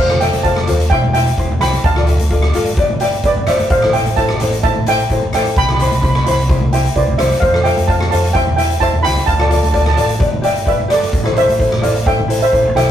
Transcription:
Already playing: F1
0.09 F4 A4 C5, cross-stick
0.20 F4 A4 C5 E5 G5, closed hi-hat, low conga
0.33 F1, closed hi-hat, high conga
0.43 F4 A4 C5 F5 A5, kick, closed hi-hat
0.56 cross-stick, high conga
0.67 D#2 F4 A4 C5, closed hi-hat, low conga
0.80 closed hi-hat
0.90 E1 E4 G4 C5 E5 G5, kick, closed hi-hat
1.04 high conga
1.13 E4 G4 C5 E5 G5, closed hi-hat
1.26 closed hi-hat
1.37 E1 E4 G4 C5, kick, closed hi-hat
1.50 E1, high conga
1.60 C2 E4 G4 C5 G5 B5, cross-stick, closed hi-hat, low conga
1.73 closed hi-hat, high conga
1.84 D2 F5 A5, kick, closed hi-hat
1.96 F4 A4 D5, cross-stick
2.06 F4 A4 E5, closed hi-hat, low conga
2.19 D2, closed hi-hat, high conga
2.30 F4 A4 D5, kick, closed hi-hat
2.42 cross-stick, high conga
2.54 G#1 F4 A4 D5, closed hi-hat, low conga
2.66 closed hi-hat
2.77 G1 G4 B4 D5, kick, closed hi-hat
2.89 high conga
3.00 G4 B4 D5 E5 G5, closed hi-hat
3.12 closed hi-hat
3.24 G1 G4 B4 D5, kick, closed hi-hat
3.36 G1, high conga
3.47 G1 G4 B4 C5 D5 E5, cross-stick, closed hi-hat, low conga
3.59 closed hi-hat, high conga
3.70 A1 C5 F5, kick, closed hi-hat
3.82 E4 A4 C5, cross-stick
3.93 E4 A4 C5 E5 G5, closed hi-hat, low conga
4.06 A1, closed hi-hat, high conga
4.16 E4 A4 C5 E5 A5, kick, closed hi-hat
4.29 cross-stick, high conga
4.40 A1 E4 A4 C5, closed hi-hat, low conga
4.52 closed hi-hat
4.63 E4 A4 C5 E5 A5, kick, closed hi-hat
4.76 high conga
4.86 E4 A4 C5 E5 G5, closed hi-hat
4.98 closed hi-hat
5.10 A1 E4 A4 C5, kick, closed hi-hat
5.22 A1, high conga
5.33 A1 E4 A4 C5 E5 G5, cross-stick, closed hi-hat
5.45 closed hi-hat, high conga
5.56 C2 G5 B5, kick, closed hi-hat
5.66 E4 B5, cross-stick
5.70 G4 C5 B5
5.79 E4 G4 C5 B5, closed hi-hat, low conga
5.88 B5, high conga
5.92 C2 B5, closed hi-hat
6.01 E4 G4 C5 B5, kick, closed hi-hat, low conga
6.09 B5
6.15 B5, cross-stick, high conga
6.25 C2 E4 G4 C5 B5, closed hi-hat, low conga
6.31 B5
6.39 closed hi-hat
6.48 E4 G4 C5, kick, closed hi-hat
6.61 high conga
6.73 E4 G4 C5 E5 G5, closed hi-hat
6.85 closed hi-hat
6.95 C2 E4 G4 B4 C5 D5, kick, closed hi-hat
7.08 C2, high conga
7.18 C2 E4 G4 C5 E5, cross-stick, closed hi-hat, low conga
7.31 closed hi-hat, high conga
7.40 F2 C5 F5, kick, closed hi-hat
7.53 F4 A4 C5, cross-stick
7.64 F4 A4 C5 E5 G5, closed hi-hat, low conga
7.77 F2, closed hi-hat, high conga
7.87 F4 A4 C5 F5 A5, kick, closed hi-hat
8.01 cross-stick, high conga
8.11 F2 F4 A4 C5 F5 A5, closed hi-hat, low conga
8.24 closed hi-hat
8.33 E2 E4 G4 C5 E5 G5, kick, closed hi-hat
8.47 high conga
8.56 E4 G4 C5 E5 G5, closed hi-hat
8.70 closed hi-hat
8.80 E2 E4 G4 C5 E5 A5, kick, closed hi-hat
8.93 E2, high conga
9.03 C#2 E4 G4 C5 G5 B5, cross-stick, closed hi-hat, low conga
9.16 closed hi-hat, high conga
9.26 D2 F5 A5, kick, closed hi-hat
9.34 F4 A5
9.40 A4 D5 A5, cross-stick
9.48 F4 A4 D5 A5, closed hi-hat, low conga
9.55 A5
9.63 D2 A5, closed hi-hat, high conga
9.72 F4 A4 D5 A5, kick, closed hi-hat
9.80 A5
9.86 A5, cross-stick, high conga
9.94 A1 F4 A4 D5 A5, closed hi-hat, low conga
10.02 A5
10.09 closed hi-hat
10.19 G1 G4 B4 D5, kick, closed hi-hat
10.33 high conga
10.42 G4 B4 D5 E5 G5, closed hi-hat
10.56 closed hi-hat
10.65 G1 G4 B4 D5 E5, kick, closed hi-hat
10.79 G1, high conga
10.88 G1 G4 B4 D5, cross-stick, closed hi-hat
10.93 A4
11.02 closed hi-hat, high conga
11.13 A1, kick, closed hi-hat
11.23 E4 A4 C5, cross-stick
11.34 E4 A4 C5 E5, closed hi-hat, low conga
11.48 A1, closed hi-hat, high conga
11.58 E4 A4 C5, kick, closed hi-hat
11.72 cross-stick, high conga
11.81 A1 E4 A4 C5 D5 F5, closed hi-hat, low conga
11.95 closed hi-hat
12.05 E4 A4 C5 E5 G5, kick, closed hi-hat
12.19 high conga
12.28 E4 A4 C5, closed hi-hat
12.42 C5 E5, closed hi-hat
12.51 A1 E4 A4 C5, kick, closed hi-hat
12.65 A1
12.75 B1 E4 A4 C5 E5 G5, cross-stick, closed hi-hat, low conga

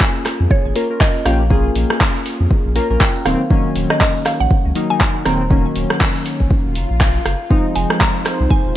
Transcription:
Already playing: A#3 C#4 F4 G#4 G#5
0.01 kick, clap
0.26 cross-stick, clap, open hi-hat
0.40 F2
0.51 C#5, kick
0.65 G#1
0.75 A#3 C#4 F4 A#4, open hi-hat
0.90 A#3 C#4 F4 A#4
1.01 D#5, kick, clap
1.25 A#1 A#3 C#4 F4 G4 F5, cross-stick, open hi-hat
1.50 A#3 C#4 F4 G#4, kick
1.75 A#1, open hi-hat
1.90 cross-stick
2.01 kick, clap
2.26 open hi-hat
2.40 F2
2.51 kick
2.65 A#1
2.75 A#3 C#4 F4 A#4, open hi-hat
2.90 A#1 A#3 C#4 F4 A#4
3.01 G5, kick, clap
3.25 D#1 D#3 F#3 A#3 C4 F5, cross-stick, open hi-hat
3.50 D#3 F#3 A#3 C#4, kick
3.76 D#1, open hi-hat
3.90 D#5, cross-stick
4.01 D#5, kick, clap
4.26 F5, cross-stick, clap, open hi-hat
4.40 A#1 F#5
4.51 kick
4.65 C#2
4.75 D#3 F#3 A#3 D#4, open hi-hat
4.90 D#3 F#3 A#3 D#4 G#5
5.01 kick, clap
5.25 D#1 D#3 F#3 A#3 C4 A#5, cross-stick, open hi-hat
5.50 D#3 F#3 A#3 C#4, kick
5.76 D#1, open hi-hat
5.90 cross-stick
6.01 kick, clap
6.26 open hi-hat
6.40 A#1, kick
6.51 kick, swell
6.65 D#1
6.76 F#1, open hi-hat
6.90 A#1
7.01 kick, clap
7.26 F#1 F5, cross-stick, open hi-hat
7.50 F3 G#3 C4 D#4 F4 C5, kick
7.75 F1 G#5, open hi-hat
7.90 cross-stick
8.00 A#5, kick, clap
8.26 cross-stick, clap, open hi-hat
8.40 C2
8.50 G#5, kick
8.65 D#1

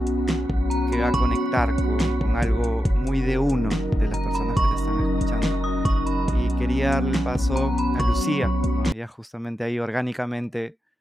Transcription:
Already playing: B1 B3 C#4 F#4 C#5 B5
0.07 closed hi-hat
0.28 snare, closed hi-hat
0.50 B1, kick
0.70 A#5, closed hi-hat
0.92 B5, closed hi-hat
1.14 B1 C#6, kick, closed hi-hat
1.35 closed hi-hat
1.57 B1
1.78 B1, closed hi-hat
2.00 snare, closed hi-hat
2.21 B1, kick
2.42 B1, kick, closed hi-hat
2.64 closed hi-hat
2.85 F#1 F#3 C#4 D#4 A#4 D#5 A#5, kick, closed hi-hat
3.07 closed hi-hat
3.50 closed hi-hat
3.71 snare, closed hi-hat
3.92 F#1, kick
4.14 A#5, closed hi-hat
4.35 B5, closed hi-hat
4.57 F#1 C#6, kick, closed hi-hat
4.78 closed hi-hat
5.00 F#1
5.21 F#1, closed hi-hat
5.43 snare, closed hi-hat
5.64 D#6
5.85 F#1 C#6, kick, closed hi-hat
6.06 B5, closed hi-hat
6.28 B1 F#3 B3 F#4 C#5 B5, kick, closed hi-hat
6.50 closed hi-hat
6.92 closed hi-hat
7.14 snare, closed hi-hat
7.35 B1, kick
7.56 A#5, closed hi-hat
7.78 B5, closed hi-hat
8.00 B1 C#6, kick, closed hi-hat
8.21 closed hi-hat
8.42 B1
8.64 B1, closed hi-hat
8.85 snare, closed hi-hat

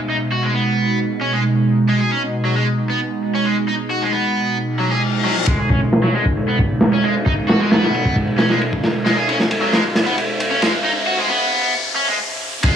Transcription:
Already playing: B2 G#3 D#4
0.10 D#4
0.32 F#4
0.43 G#3
0.54 B3
1.21 C#4
1.33 G#3
1.89 G#3
2.00 G#4
2.11 C#4
2.45 F#3
2.56 G#3
2.90 B3
3.35 C#4
3.45 G#3
3.68 D#4
3.90 F#4
4.02 G#3
4.13 B3
4.58 reverse cymbal
4.80 F#3
4.91 G#4
5.25 F#3
5.47 B2 G#3 D#4, kick, ride, riser
5.59 G#4
5.69 G#1 C#4, kick, ride
5.82 ride
5.92 snare, ride
6.03 G#1 F#3, snare
6.14 G#3, ride
6.26 kick
6.36 G#2, ride
6.48 B3, ride
6.59 kick, ride
6.71 G#1
6.81 snare, ride
6.93 C#4
7.04 G#3, ride
7.16 ride
7.26 D#4, kick, ride
7.48 G#1 F#4, snare, ride
7.60 G#3
7.71 B3, snare, ride
7.83 G#1, snare
7.94 ride
8.05 kick
8.16 G#2, kick, ride
8.27 ride
8.38 C#4, snare, ride
8.50 G#1 G#3, snare
8.61 ride
8.73 F#1, kick
8.83 snare, ride
9.05 G#3, snare, ride
9.17 G#4
9.28 G#1 C#4, ride
9.40 snare, ride
9.51 ride
9.62 G#1 F#3
9.72 G#3, snare, ride
9.95 G#2, snare, ride
10.06 B3, ride
10.18 ride
10.29 G#1
10.40 ride
10.51 F#1 C#4
10.62 G#3, snare, ride
10.84 D#4
11.07 F#4
11.19 G#3
11.29 B3
11.96 C#4
12.08 G#3
12.63 B2 G#3 D#4, kick, ride, downlifter

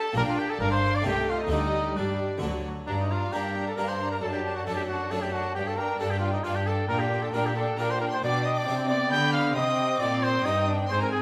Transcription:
Already playing: D4 F#4 A4 A5
0.12 A#1 A#2 A#3 D4 G4 G5 A#5
0.16 A#2 A#4
0.26 F4 F5
0.38 G4 G5
0.49 A4 A5
0.60 G1 G2 D4 A#4 F5 A#5
0.71 C5 C6
0.94 D5 D6
1.02 C2 C3 A3 D#4 A4 G5
1.06 C3 G4 D#5
1.27 F4 F5
1.38 D#4 D#5
1.47 D2 D3 A3 G4 A4 D#5
1.51 D3 G3 D#4 D5
1.95 G2 G3 D4 D5
2.38 D3 A3 F#4 A4
2.42 D2 D3 F#3
2.86 G2 D4 D5 A#5
2.98 D#4 D#5
3.09 D4 F4 F5 A#5
3.31 G2 A#3 D4 G4 G5 A#5
3.54 D4 A#5
3.67 A4 A5
3.76 G2 A#3 D4 G4 A#4 A#5
3.88 C5 C6
3.99 D4 A#5
4.11 A#4 A#5
4.21 F#2 D4 A4 A5
4.33 G4 G5
4.45 D4 A5
4.55 F#4 F#5
4.65 F#2 A3 D4 A4 A5
4.75 G4 G5
4.87 D4 F#4 F#5 A5
5.10 F#2 A3 D4 A4 A5
5.21 G4 G5
5.33 D4 F#4 F#5 A5
5.55 G2 D4 G4 G5
5.66 A4 A5
5.77 D4 A#4 G5 A#5
5.99 G2 D4 G4 A4 G5 A5
6.10 G4 G5
6.19 D4 F4 F5 G5
6.32 D#4 D#5
6.43 G2 D4 F4 G4 F5 G5
6.55 G4 G5
6.66 D4 A4 G5 A5
6.88 A#2 D4 A#4 G5 A#5
6.99 G4 G5
7.10 D4 G5
7.22 A4 A5
7.33 A#2 D4 G4 A#4 G5 A#5
7.44 G4 G5
7.54 D4 A4 G5 A5
7.76 A#2 D4 G4 A#4 G5 A#5
7.87 C5 C6
7.98 D4 A#4 G5 A#5
8.08 C6
8.13 C5
8.20 B2 D4 G5 D6
8.24 D5
8.43 D#5 D#6
8.54 D6
8.58 D5
8.66 C3 C4 D4 G4
8.88 B3 D5 D6
9.09 D3 B3 G5 B5 G6
9.13 D4 G4
9.32 F5 F6
9.53 C3 C4 D#5 G5 D#6
9.97 A#2 C4 D5 G5 D6
10.01 D#4
10.19 C6
10.23 C5
10.41 G2 D#4 D#6
10.45 G2 C4 D#4 D#5
10.67 D4
10.87 G#2 C4 C5 G#5 C6
10.99 A#4 A#5
11.10 G#4 G#5

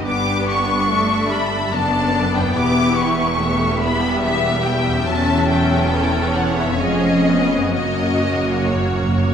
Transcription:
Already playing: G2 B3
0.00 D4 G4
0.05 G1 G2 B3 D4 G4 D6
0.09 B4
0.49 C#6
0.88 A3 E5
0.93 A4
1.28 G3 B5
1.71 F#1 F#2 B3 D4 D5 A5
2.37 E2 G5
2.43 B3
2.47 E4
2.51 E1 G4
2.56 E2 E4 G4 B4 D6
2.98 C#6
3.39 A3 B3 G4 E5
3.80 G3 B5
4.22 E5
4.65 G5
4.89 E2
4.93 C#4
4.98 E4
5.02 G4
5.07 E1 E2 F#3 C#4 A4 A5
5.49 G5
5.92 E3 C#5
6.36 F#5
6.60 F2 E5
6.68 B3 C#4
6.77 F1 F2 G#3 C#4 G#4
6.81 G#4 D#5
7.27 B3
7.57 F#2
7.61 A#3
7.66 C#4
7.70 F#1 F#2 A#3 F#4 C#5
7.74 F#2 F#4 C#5 D#5
7.82 F#2
7.90 F#2
8.05 F#2
8.13 F#2
8.21 F#2
8.28 F#2
8.36 F#2
8.44 F#2
8.51 F#2
8.59 F#2
8.68 F#2 C#5
8.76 F#2
8.85 F#2
8.93 F#2
9.01 F#2
9.09 F#2
9.18 F#2
9.26 F#2

